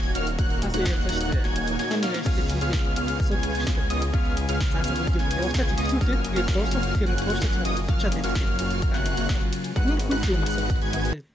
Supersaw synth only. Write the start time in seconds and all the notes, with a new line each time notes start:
Already playing: A#3 D#4 F#4 C#5 G#5
0.15 A#3 D#4 F#4 C#5 F5
0.39 A#3 D#4 F#4 C#5 F#5
0.74 A#3 D#4 F#4 C#5 F#5
1.09 A#3 D#4 F#4 C#5 F#5
1.44 A#3 D#4 F#4 C#5 G#5
1.79 A#3 D#4 F#4 C#5 G#5
2.03 A#3 D#4 F#4 C#5 F5
2.26 B3 F4 G#4 C#5 F5
2.61 B3 F4 G#4 C#5 F5
2.96 B3 F4 G#4 C#5 F5
3.31 B3 F4 G#4 C#5 G#5
3.67 B3 F4 C#5
3.90 B3 F4 G#4 C#5 D#5
4.14 B3 F4 G#4 C#5 F5
4.49 B3 F4 G#4 C#5 F5
4.84 B3 F4 G#4 C#5 F5
5.19 B3 F4 G#4 C#5 G#5
5.54 B3 F4 G#4 C#5 G#5
5.78 B3 F4 G#4 C#5 D#5
6.01 A#3 F4 F#4 C#5 F5
6.36 A#3 F4 F#4 C#5 F5
6.71 A#3 F4 F#4 C#5 F5
7.07 A#3 F4 F#4 C#5 F#5
7.42 A#3 F4 F#4 F#5
7.65 A#3 F4 F#4 C#5 D#5
7.89 A#3 F4 F#4 C#5 F5
8.24 A#3 F4 F#4 C#5 F5
8.59 A#3 F4 F#4 C#5 F5
8.94 A#3 F4 F#4 C#5 F#5
9.17 A#3 F4 F#4 C#5 F#5
9.29 F4 F#4 C#5
9.76 G#3 D#4 F#4 B4 F#5
10.11 G#3 D#4 F#4 B4 F#5
10.46 G#3 D#4 F#4 B4 F#5
10.82 G#3 D#4 F#4 B4 G#5